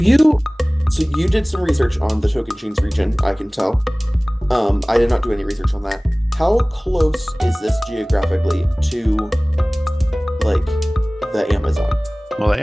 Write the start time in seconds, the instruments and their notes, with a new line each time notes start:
0.05 fm bass D2
0.19 closed hi-hat
0.32 kick
0.46 high woodblock
0.60 fm bass D2, cross-stick, closed hi-hat
0.87 kick, high woodblock
1.00 closed hi-hat
1.14 high woodblock
1.28 kick, closed hi-hat
1.55 high woodblock
1.69 fm bass D2, cross-stick, closed hi-hat
1.82 kick, high woodblock
2.10 closed hi-hat
2.23 kick
2.50 closed hi-hat, high woodblock
2.78 fm bass D2, kick, cross-stick
2.91 fm bass D2, closed hi-hat
3.05 fm bass A1
3.19 kick, closed hi-hat, high woodblock
3.60 closed hi-hat, high woodblock
3.73 kick
3.87 fm bass A1, cross-stick, high woodblock
4.00 closed hi-hat
4.14 kick
4.28 high woodblock
4.41 fm bass G1
4.55 high woodblock
4.69 kick
4.82 closed hi-hat
4.96 fm bass E1, cross-stick, high woodblock
5.10 kick, closed hi-hat
5.23 high woodblock
5.50 closed hi-hat
5.64 kick, high woodblock
5.91 closed hi-hat, high woodblock
6.05 fm bass A1, kick
6.32 closed hi-hat, high woodblock
6.60 fm bass E1, kick, high woodblock
6.87 fm bass E1
7.00 kick, closed hi-hat, high woodblock
7.14 cross-stick
7.28 high woodblock
7.40 fm bass E2, felt piano F#5, closed hi-hat
7.55 high woodblock
7.67 felt piano E5, kick, cabasa
7.82 closed hi-hat, high woodblock
8.10 kick, closed hi-hat
8.22 fm bass E2, felt piano D5, cross-stick, high woodblock
8.51 closed hi-hat, high woodblock
8.64 kick
8.78 fm bass D2
8.91 closed hi-hat
9.05 kick
9.19 high woodblock
9.32 fm bass D2, cross-stick, closed hi-hat
9.58 felt piano C5, kick, high woodblock
9.73 closed hi-hat
9.87 cabasa, high woodblock
10.00 kick, closed hi-hat
10.13 felt piano B4
10.28 high woodblock
10.41 fm bass D2, cross-stick, closed hi-hat
10.55 kick, high woodblock
10.67 felt piano A4
10.82 closed hi-hat
10.96 kick, high woodblock
11.22 felt piano C5, high woodblock
11.50 fm bass D2, kick, cross-stick
11.64 fm bass D2, high woodblock
11.76 fm bass A1, felt piano D5
11.91 kick, high woodblock
12.05 cabasa
12.31 felt piano C5, high woodblock
12.46 kick